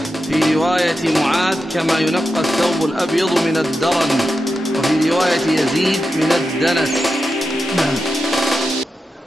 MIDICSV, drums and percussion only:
0, 0, Header, 1, 2, 480
1, 0, Start_track
1, 0, Key_signature, 0, "minor"
1, 0, Tempo, 368098
1, 65, Time_signature, 4, 2, 24, 8
1, 11518, End_track
2, 0, Start_track
2, 0, Title_t, "Drums"
2, 64, Note_on_c, 9, 42, 81
2, 65, Note_on_c, 9, 36, 104
2, 71, Note_off_c, 9, 42, 0
2, 71, Note_on_c, 9, 42, 87
2, 187, Note_on_c, 9, 38, 46
2, 195, Note_off_c, 9, 36, 0
2, 201, Note_off_c, 9, 42, 0
2, 304, Note_on_c, 9, 42, 64
2, 306, Note_off_c, 9, 42, 0
2, 306, Note_on_c, 9, 42, 70
2, 318, Note_off_c, 9, 38, 0
2, 426, Note_on_c, 9, 38, 51
2, 436, Note_off_c, 9, 42, 0
2, 542, Note_off_c, 9, 38, 0
2, 542, Note_on_c, 9, 38, 112
2, 542, Note_on_c, 9, 42, 83
2, 548, Note_on_c, 9, 46, 75
2, 551, Note_off_c, 9, 38, 0
2, 551, Note_on_c, 9, 38, 101
2, 673, Note_off_c, 9, 42, 0
2, 679, Note_off_c, 9, 46, 0
2, 681, Note_off_c, 9, 38, 0
2, 785, Note_on_c, 9, 42, 60
2, 915, Note_off_c, 9, 42, 0
2, 1023, Note_on_c, 9, 42, 82
2, 1027, Note_off_c, 9, 42, 0
2, 1027, Note_on_c, 9, 42, 83
2, 1144, Note_on_c, 9, 38, 48
2, 1157, Note_off_c, 9, 42, 0
2, 1257, Note_on_c, 9, 42, 62
2, 1264, Note_off_c, 9, 42, 0
2, 1264, Note_on_c, 9, 42, 66
2, 1275, Note_off_c, 9, 38, 0
2, 1387, Note_on_c, 9, 38, 43
2, 1393, Note_off_c, 9, 38, 0
2, 1393, Note_on_c, 9, 38, 57
2, 1395, Note_off_c, 9, 42, 0
2, 1503, Note_off_c, 9, 38, 0
2, 1503, Note_on_c, 9, 38, 108
2, 1503, Note_on_c, 9, 42, 80
2, 1505, Note_off_c, 9, 42, 0
2, 1505, Note_on_c, 9, 42, 83
2, 1509, Note_off_c, 9, 38, 0
2, 1509, Note_on_c, 9, 38, 106
2, 1623, Note_off_c, 9, 38, 0
2, 1623, Note_on_c, 9, 38, 49
2, 1636, Note_off_c, 9, 42, 0
2, 1740, Note_on_c, 9, 42, 68
2, 1743, Note_off_c, 9, 38, 0
2, 1743, Note_off_c, 9, 42, 0
2, 1743, Note_on_c, 9, 38, 52
2, 1743, Note_on_c, 9, 42, 68
2, 1866, Note_on_c, 9, 36, 89
2, 1873, Note_off_c, 9, 38, 0
2, 1873, Note_off_c, 9, 42, 0
2, 1983, Note_on_c, 9, 42, 84
2, 1984, Note_off_c, 9, 36, 0
2, 1984, Note_on_c, 9, 36, 105
2, 2106, Note_off_c, 9, 36, 0
2, 2106, Note_on_c, 9, 36, 92
2, 2113, Note_off_c, 9, 42, 0
2, 2221, Note_on_c, 9, 42, 60
2, 2223, Note_off_c, 9, 42, 0
2, 2223, Note_on_c, 9, 42, 65
2, 2237, Note_off_c, 9, 36, 0
2, 2346, Note_on_c, 9, 38, 43
2, 2354, Note_off_c, 9, 42, 0
2, 2459, Note_off_c, 9, 38, 0
2, 2459, Note_on_c, 9, 38, 102
2, 2462, Note_off_c, 9, 38, 0
2, 2462, Note_on_c, 9, 38, 110
2, 2462, Note_on_c, 9, 42, 83
2, 2475, Note_off_c, 9, 42, 0
2, 2475, Note_on_c, 9, 42, 91
2, 2588, Note_off_c, 9, 42, 0
2, 2588, Note_on_c, 9, 42, 39
2, 2592, Note_off_c, 9, 38, 0
2, 2699, Note_off_c, 9, 42, 0
2, 2699, Note_on_c, 9, 42, 67
2, 2703, Note_off_c, 9, 42, 0
2, 2703, Note_on_c, 9, 42, 66
2, 2704, Note_on_c, 9, 36, 93
2, 2825, Note_on_c, 9, 38, 50
2, 2834, Note_off_c, 9, 42, 0
2, 2835, Note_off_c, 9, 36, 0
2, 2944, Note_on_c, 9, 42, 83
2, 2946, Note_off_c, 9, 42, 0
2, 2946, Note_on_c, 9, 42, 79
2, 2955, Note_off_c, 9, 38, 0
2, 3065, Note_on_c, 9, 38, 48
2, 3076, Note_off_c, 9, 42, 0
2, 3179, Note_on_c, 9, 42, 60
2, 3182, Note_off_c, 9, 38, 0
2, 3182, Note_off_c, 9, 42, 0
2, 3182, Note_on_c, 9, 38, 86
2, 3182, Note_on_c, 9, 42, 66
2, 3187, Note_off_c, 9, 38, 0
2, 3187, Note_on_c, 9, 38, 50
2, 3244, Note_off_c, 9, 38, 0
2, 3244, Note_off_c, 9, 42, 0
2, 3244, Note_on_c, 9, 38, 86
2, 3244, Note_on_c, 9, 42, 64
2, 3306, Note_off_c, 9, 38, 0
2, 3306, Note_off_c, 9, 42, 0
2, 3306, Note_on_c, 9, 38, 85
2, 3306, Note_on_c, 9, 42, 65
2, 3365, Note_off_c, 9, 38, 0
2, 3365, Note_off_c, 9, 42, 0
2, 3365, Note_on_c, 9, 38, 86
2, 3365, Note_on_c, 9, 42, 65
2, 3425, Note_off_c, 9, 38, 0
2, 3425, Note_off_c, 9, 42, 0
2, 3425, Note_on_c, 9, 38, 106
2, 3425, Note_on_c, 9, 42, 83
2, 3427, Note_off_c, 9, 42, 0
2, 3427, Note_on_c, 9, 42, 84
2, 3430, Note_off_c, 9, 38, 0
2, 3430, Note_on_c, 9, 38, 115
2, 3538, Note_off_c, 9, 38, 0
2, 3538, Note_on_c, 9, 38, 53
2, 3548, Note_off_c, 9, 38, 0
2, 3548, Note_on_c, 9, 38, 53
2, 3558, Note_off_c, 9, 42, 0
2, 3666, Note_on_c, 9, 42, 68
2, 3670, Note_off_c, 9, 42, 0
2, 3670, Note_on_c, 9, 42, 66
2, 3678, Note_off_c, 9, 38, 0
2, 3801, Note_off_c, 9, 42, 0
2, 3906, Note_on_c, 9, 36, 107
2, 3906, Note_on_c, 9, 42, 83
2, 3908, Note_off_c, 9, 42, 0
2, 3908, Note_on_c, 9, 42, 84
2, 4028, Note_on_c, 9, 38, 48
2, 4036, Note_off_c, 9, 36, 0
2, 4038, Note_off_c, 9, 42, 0
2, 4146, Note_on_c, 9, 42, 68
2, 4158, Note_off_c, 9, 38, 0
2, 4267, Note_on_c, 9, 38, 51
2, 4277, Note_off_c, 9, 42, 0
2, 4380, Note_off_c, 9, 38, 0
2, 4380, Note_on_c, 9, 38, 105
2, 4385, Note_off_c, 9, 38, 0
2, 4385, Note_on_c, 9, 38, 109
2, 4385, Note_on_c, 9, 42, 88
2, 4391, Note_on_c, 9, 46, 83
2, 4515, Note_off_c, 9, 38, 0
2, 4515, Note_off_c, 9, 42, 0
2, 4522, Note_off_c, 9, 46, 0
2, 4626, Note_on_c, 9, 42, 77
2, 4633, Note_off_c, 9, 42, 0
2, 4633, Note_on_c, 9, 42, 62
2, 4749, Note_on_c, 9, 38, 45
2, 4764, Note_off_c, 9, 42, 0
2, 4865, Note_on_c, 9, 42, 85
2, 4871, Note_off_c, 9, 42, 0
2, 4871, Note_on_c, 9, 42, 76
2, 4879, Note_off_c, 9, 38, 0
2, 4988, Note_on_c, 9, 38, 51
2, 5002, Note_off_c, 9, 42, 0
2, 5103, Note_on_c, 9, 42, 69
2, 5106, Note_off_c, 9, 38, 0
2, 5106, Note_off_c, 9, 42, 0
2, 5106, Note_on_c, 9, 38, 100
2, 5106, Note_on_c, 9, 42, 74
2, 5225, Note_off_c, 9, 38, 0
2, 5225, Note_on_c, 9, 38, 56
2, 5227, Note_off_c, 9, 38, 0
2, 5227, Note_off_c, 9, 42, 0
2, 5227, Note_on_c, 9, 38, 105
2, 5227, Note_on_c, 9, 42, 77
2, 5338, Note_off_c, 9, 42, 0
2, 5338, Note_on_c, 9, 42, 77
2, 5346, Note_off_c, 9, 38, 0
2, 5346, Note_off_c, 9, 42, 0
2, 5346, Note_on_c, 9, 38, 96
2, 5346, Note_on_c, 9, 42, 76
2, 5354, Note_off_c, 9, 38, 0
2, 5354, Note_on_c, 9, 38, 104
2, 5467, Note_off_c, 9, 38, 0
2, 5467, Note_off_c, 9, 42, 0
2, 5467, Note_on_c, 9, 38, 101
2, 5467, Note_on_c, 9, 42, 77
2, 5587, Note_off_c, 9, 42, 0
2, 5587, Note_on_c, 9, 42, 69
2, 5588, Note_off_c, 9, 38, 0
2, 5588, Note_off_c, 9, 42, 0
2, 5588, Note_on_c, 9, 38, 53
2, 5588, Note_on_c, 9, 42, 68
2, 5709, Note_on_c, 9, 36, 90
2, 5718, Note_off_c, 9, 38, 0
2, 5718, Note_off_c, 9, 42, 0
2, 5827, Note_off_c, 9, 36, 0
2, 5827, Note_on_c, 9, 36, 107
2, 5828, Note_on_c, 9, 42, 85
2, 5830, Note_off_c, 9, 42, 0
2, 5830, Note_on_c, 9, 42, 82
2, 5949, Note_off_c, 9, 36, 0
2, 5949, Note_on_c, 9, 36, 94
2, 5961, Note_off_c, 9, 42, 0
2, 6067, Note_on_c, 9, 42, 72
2, 6068, Note_off_c, 9, 42, 0
2, 6068, Note_on_c, 9, 42, 67
2, 6079, Note_off_c, 9, 36, 0
2, 6190, Note_on_c, 9, 38, 43
2, 6198, Note_off_c, 9, 42, 0
2, 6306, Note_off_c, 9, 38, 0
2, 6306, Note_on_c, 9, 38, 111
2, 6307, Note_off_c, 9, 38, 0
2, 6307, Note_on_c, 9, 38, 115
2, 6307, Note_on_c, 9, 42, 87
2, 6309, Note_off_c, 9, 42, 0
2, 6309, Note_on_c, 9, 42, 91
2, 6420, Note_off_c, 9, 42, 0
2, 6420, Note_on_c, 9, 42, 39
2, 6437, Note_off_c, 9, 38, 0
2, 6534, Note_off_c, 9, 42, 0
2, 6534, Note_on_c, 9, 42, 68
2, 6546, Note_on_c, 9, 36, 93
2, 6547, Note_off_c, 9, 42, 0
2, 6547, Note_on_c, 9, 42, 66
2, 6669, Note_on_c, 9, 38, 51
2, 6677, Note_off_c, 9, 36, 0
2, 6678, Note_off_c, 9, 42, 0
2, 6781, Note_off_c, 9, 38, 0
2, 6781, Note_on_c, 9, 38, 88
2, 6787, Note_on_c, 9, 42, 86
2, 6787, Note_on_c, 9, 46, 56
2, 6842, Note_off_c, 9, 38, 0
2, 6842, Note_off_c, 9, 46, 0
2, 6842, Note_on_c, 9, 38, 90
2, 6842, Note_on_c, 9, 46, 63
2, 6907, Note_off_c, 9, 38, 0
2, 6907, Note_on_c, 9, 38, 47
2, 6915, Note_off_c, 9, 38, 0
2, 6915, Note_on_c, 9, 38, 110
2, 6916, Note_off_c, 9, 46, 0
2, 6916, Note_on_c, 9, 46, 68
2, 6917, Note_off_c, 9, 42, 0
2, 7026, Note_on_c, 9, 42, 67
2, 7031, Note_off_c, 9, 38, 0
2, 7031, Note_off_c, 9, 42, 0
2, 7031, Note_on_c, 9, 38, 45
2, 7031, Note_on_c, 9, 42, 59
2, 7047, Note_off_c, 9, 46, 0
2, 7147, Note_off_c, 9, 38, 0
2, 7147, Note_on_c, 9, 38, 47
2, 7161, Note_off_c, 9, 42, 0
2, 7266, Note_on_c, 9, 36, 96
2, 7267, Note_on_c, 9, 42, 75
2, 7269, Note_off_c, 9, 38, 0
2, 7269, Note_off_c, 9, 42, 0
2, 7269, Note_on_c, 9, 38, 108
2, 7269, Note_on_c, 9, 42, 84
2, 7383, Note_off_c, 9, 38, 0
2, 7383, Note_on_c, 9, 38, 55
2, 7389, Note_off_c, 9, 38, 0
2, 7389, Note_on_c, 9, 38, 41
2, 7397, Note_off_c, 9, 36, 0
2, 7399, Note_off_c, 9, 42, 0
2, 7506, Note_on_c, 9, 42, 61
2, 7508, Note_off_c, 9, 42, 0
2, 7508, Note_on_c, 9, 42, 72
2, 7519, Note_off_c, 9, 38, 0
2, 7628, Note_on_c, 9, 38, 46
2, 7638, Note_off_c, 9, 42, 0
2, 7744, Note_on_c, 9, 42, 90
2, 7745, Note_off_c, 9, 42, 0
2, 7745, Note_on_c, 9, 36, 108
2, 7745, Note_on_c, 9, 42, 87
2, 7759, Note_off_c, 9, 38, 0
2, 7866, Note_on_c, 9, 38, 47
2, 7875, Note_off_c, 9, 42, 0
2, 7876, Note_off_c, 9, 36, 0
2, 7981, Note_on_c, 9, 42, 68
2, 7984, Note_off_c, 9, 42, 0
2, 7984, Note_on_c, 9, 42, 68
2, 7996, Note_off_c, 9, 38, 0
2, 8105, Note_on_c, 9, 38, 52
2, 8115, Note_off_c, 9, 42, 0
2, 8221, Note_off_c, 9, 38, 0
2, 8221, Note_on_c, 9, 38, 120
2, 8223, Note_off_c, 9, 38, 0
2, 8223, Note_on_c, 9, 38, 113
2, 8223, Note_on_c, 9, 42, 86
2, 8231, Note_on_c, 9, 46, 83
2, 8354, Note_off_c, 9, 38, 0
2, 8354, Note_off_c, 9, 42, 0
2, 8361, Note_off_c, 9, 46, 0
2, 8464, Note_on_c, 9, 42, 61
2, 8595, Note_off_c, 9, 42, 0
2, 8699, Note_on_c, 9, 42, 86
2, 8704, Note_off_c, 9, 42, 0
2, 8704, Note_on_c, 9, 42, 85
2, 8827, Note_on_c, 9, 38, 52
2, 8835, Note_off_c, 9, 42, 0
2, 8935, Note_on_c, 9, 42, 66
2, 8946, Note_off_c, 9, 42, 0
2, 8946, Note_on_c, 9, 42, 67
2, 8957, Note_off_c, 9, 38, 0
2, 9067, Note_on_c, 9, 38, 45
2, 9069, Note_off_c, 9, 38, 0
2, 9069, Note_on_c, 9, 38, 59
2, 9076, Note_off_c, 9, 42, 0
2, 9182, Note_off_c, 9, 38, 0
2, 9182, Note_on_c, 9, 38, 110
2, 9186, Note_off_c, 9, 38, 0
2, 9186, Note_on_c, 9, 38, 109
2, 9186, Note_on_c, 9, 42, 82
2, 9187, Note_off_c, 9, 42, 0
2, 9187, Note_on_c, 9, 42, 91
2, 9308, Note_off_c, 9, 38, 0
2, 9308, Note_on_c, 9, 38, 49
2, 9317, Note_off_c, 9, 42, 0
2, 9425, Note_off_c, 9, 38, 0
2, 9425, Note_on_c, 9, 38, 55
2, 9425, Note_on_c, 9, 42, 69
2, 9426, Note_off_c, 9, 42, 0
2, 9426, Note_on_c, 9, 42, 70
2, 9547, Note_on_c, 9, 36, 94
2, 9555, Note_off_c, 9, 38, 0
2, 9556, Note_off_c, 9, 42, 0
2, 9665, Note_off_c, 9, 36, 0
2, 9665, Note_on_c, 9, 36, 108
2, 9665, Note_on_c, 9, 42, 87
2, 9670, Note_off_c, 9, 42, 0
2, 9670, Note_on_c, 9, 42, 79
2, 9787, Note_off_c, 9, 36, 0
2, 9787, Note_on_c, 9, 36, 95
2, 9800, Note_off_c, 9, 42, 0
2, 9902, Note_on_c, 9, 42, 62
2, 9905, Note_off_c, 9, 42, 0
2, 9905, Note_on_c, 9, 42, 68
2, 9917, Note_off_c, 9, 36, 0
2, 10026, Note_on_c, 9, 38, 44
2, 10036, Note_off_c, 9, 42, 0
2, 10142, Note_off_c, 9, 38, 0
2, 10142, Note_on_c, 9, 38, 124
2, 10145, Note_off_c, 9, 38, 0
2, 10145, Note_on_c, 9, 38, 113
2, 10145, Note_on_c, 9, 42, 89
2, 10152, Note_off_c, 9, 42, 0
2, 10152, Note_on_c, 9, 42, 87
2, 10267, Note_off_c, 9, 42, 0
2, 10267, Note_on_c, 9, 42, 46
2, 10275, Note_off_c, 9, 38, 0
2, 10385, Note_off_c, 9, 42, 0
2, 10385, Note_on_c, 9, 36, 95
2, 10385, Note_on_c, 9, 42, 67
2, 10507, Note_on_c, 9, 38, 52
2, 10515, Note_off_c, 9, 36, 0
2, 10516, Note_off_c, 9, 42, 0
2, 10625, Note_on_c, 9, 42, 84
2, 10627, Note_off_c, 9, 42, 0
2, 10627, Note_on_c, 9, 42, 79
2, 10638, Note_off_c, 9, 38, 0
2, 10747, Note_on_c, 9, 38, 49
2, 10758, Note_off_c, 9, 42, 0
2, 10852, Note_off_c, 9, 38, 0
2, 10852, Note_on_c, 9, 38, 49
2, 10857, Note_on_c, 9, 42, 61
2, 10864, Note_off_c, 9, 38, 0
2, 10864, Note_off_c, 9, 42, 0
2, 10864, Note_on_c, 9, 38, 86
2, 10864, Note_on_c, 9, 42, 68
2, 10924, Note_off_c, 9, 38, 0
2, 10924, Note_off_c, 9, 42, 0
2, 10924, Note_on_c, 9, 38, 89
2, 10924, Note_on_c, 9, 42, 68
2, 10985, Note_off_c, 9, 38, 0
2, 10985, Note_off_c, 9, 42, 0
2, 10985, Note_on_c, 9, 38, 89
2, 10985, Note_on_c, 9, 42, 68
2, 11044, Note_off_c, 9, 38, 0
2, 11044, Note_off_c, 9, 42, 0
2, 11044, Note_on_c, 9, 38, 92
2, 11044, Note_on_c, 9, 42, 67
2, 11103, Note_off_c, 9, 38, 0
2, 11103, Note_on_c, 9, 38, 108
2, 11104, Note_off_c, 9, 38, 0
2, 11104, Note_off_c, 9, 42, 0
2, 11104, Note_on_c, 9, 38, 114
2, 11104, Note_on_c, 9, 42, 86
2, 11227, Note_off_c, 9, 38, 0
2, 11227, Note_on_c, 9, 38, 54
2, 11228, Note_off_c, 9, 38, 0
2, 11228, Note_on_c, 9, 38, 51
2, 11234, Note_off_c, 9, 42, 0
2, 11345, Note_on_c, 9, 42, 68
2, 11349, Note_off_c, 9, 42, 0
2, 11349, Note_on_c, 9, 42, 64
2, 11359, Note_off_c, 9, 38, 0
2, 11480, Note_off_c, 9, 42, 0
2, 11518, End_track
0, 0, End_of_file